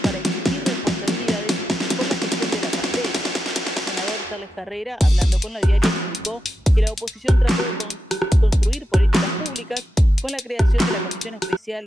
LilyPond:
\new DrumStaff \with { instrumentName = "Drums" } \drummode { \time 4/4 \tempo 4 = 145 <bd sn>8 <hh sn>8 <bd sn>8 <hh sn>8 <bd sn>8 <hh sn>8 <bd sn>8 <hho sn>8 | <bd sn>16 sn16 <hh sn>16 sn16 <bd sn>16 sn16 <hh sn>16 sn16 <bd sn>16 sn16 <hh sn>16 sn16 <bd sn>16 sn16 <hho sn>16 sn16 | <bd sn>16 sn16 <hh sn>16 sn16 <bd sn>16 sn16 <hho sn>16 sn16 r4 r4 | <cymc hh bd>8 <hh bd>16 hh16 hh8 <hh bd ss>8 <hc hh sn>8. hh16 hh8 hho8 |
<hh bd>8 hh16 hh16 hh8 <hh bd ss>8 <hc hh sn>16 ss8 hh16 hh8 <hho ss>16 ss16 | <hh bd>8 <hh bd>16 hh16 hh8 <hh bd ss>8 <hc hh sn>8. hh16 hh8 hho8 | <hh bd>8 hh16 hh16 hh8 <hh bd ss>8 <hc hh sn>16 ss8 hh16 hh8 <hho ss>16 ss16 | }